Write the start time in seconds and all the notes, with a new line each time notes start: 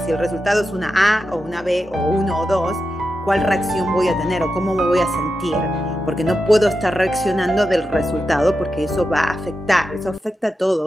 Already playing: B1 D5
0.13 F#5
0.51 A3
1.23 D4 F#4
1.94 E2 G5
2.31 B5
2.64 E4 F#4 C#6
3.00 B5
3.35 G1 G3 A#3 D4 A4 G5
3.69 A5
3.87 C6
4.06 A#1 A#5
4.41 C#6
4.79 C#4 C5 D#6
4.97 C6
5.14 C#6
5.52 C#2 E3 G#3 D#4 C#5 G#5
6.27 A1 E5
6.67 F5
7.07 C4 C5 G5
7.48 F5
7.92 D2 F#3 A3 C4 B4 E5
8.38 D5
8.89 G1 G4
9.92 G3